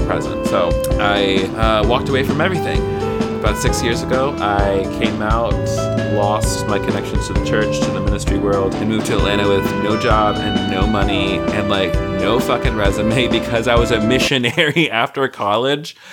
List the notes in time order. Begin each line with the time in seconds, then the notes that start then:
0.00 D2 D3 C4 E4 F#4 A4 D5
0.16 B4
0.23 C5, snare, closed hi-hat
0.45 snare, closed hi-hat
0.71 kick, closed hi-hat
0.90 C4 E4 F#4 D5, kick, closed hi-hat
1.15 C4 E4 F#4 D5, closed hi-hat
1.37 snare, closed hi-hat
1.63 kick, closed hi-hat
1.82 G1 G2 A3 F#4 G4 B4, kick, closed hi-hat
2.09 closed hi-hat
2.29 snare, closed hi-hat
2.54 G4, closed hi-hat
2.74 A3 F#4 G4 B4, kick, snare, closed hi-hat
3.00 A3 F#4 G4 A4 A#4, closed hi-hat
3.07 B4
3.20 snare, closed hi-hat
3.46 B4, kick, closed hi-hat
3.67 E2 E3 G#3 D4 E4 G#4 C5, kick, closed hi-hat
3.92 E4, closed hi-hat
4.13 snare, closed hi-hat
4.38 closed hi-hat
4.58 G#3 D4 E4 A#4, kick, closed hi-hat
4.83 G#3 D4 E4 D5, closed hi-hat
5.04 snare, closed hi-hat
5.30 kick, closed hi-hat
5.50 A1 A2 G3 C#4 F#4 B4 C#5, kick, closed hi-hat
5.77 E5, snare, closed hi-hat
5.97 C#5, snare, closed hi-hat
6.22 closed hi-hat
6.43 G3 C#4 F#4 B4, kick, closed hi-hat
6.68 G3 C#4 F#4 B4, closed hi-hat
6.89 A4, snare, closed hi-hat
7.15 B4, kick, closed hi-hat
7.34 D2 D3 A3 D4 G4 C5, kick, closed hi-hat
7.61 snare, closed hi-hat
7.82 snare, closed hi-hat
8.07 kick, closed hi-hat
8.26 D2 D3 C4 E4 F#4 D5, kick, closed hi-hat
8.52 C4 E4 F#4 D5, closed hi-hat
8.73 A4 F#5, snare
8.99 F#4 D5, snare
9.09 snare
9.19 G1 G2 A3 E4 G4 B4, kick, closed hi-hat
9.44 closed hi-hat
9.65 snare, closed hi-hat
9.90 D5, closed hi-hat
10.10 B1 B2 A3 D#4 F#4 A#4 B4 F#5, kick, snare, closed hi-hat
10.16 B4
10.35 A3 D#4 F#4 A4, closed hi-hat
10.55 snare, closed hi-hat
10.82 kick, closed hi-hat
11.01 E2 E3 G3 D4 E4 B4 D5, kick, closed hi-hat
11.27 closed hi-hat
11.48 snare, closed hi-hat
11.73 closed hi-hat
11.93 G3 D4 E4 B4, kick, closed hi-hat
12.19 G3 D4 E4 A4, closed hi-hat
12.25 B4
12.39 snare, closed hi-hat
12.65 B4, kick, closed hi-hat
12.85 C2 C3 A3 D4 E4 C5, kick, closed hi-hat
13.11 D5, snare, closed hi-hat
13.31 snare, closed hi-hat
13.56 closed hi-hat
13.77 A3 D4 E4 C5 E5, kick, closed hi-hat
14.01 A3 D4 E4 C5, closed hi-hat
14.21 C5, snare, closed hi-hat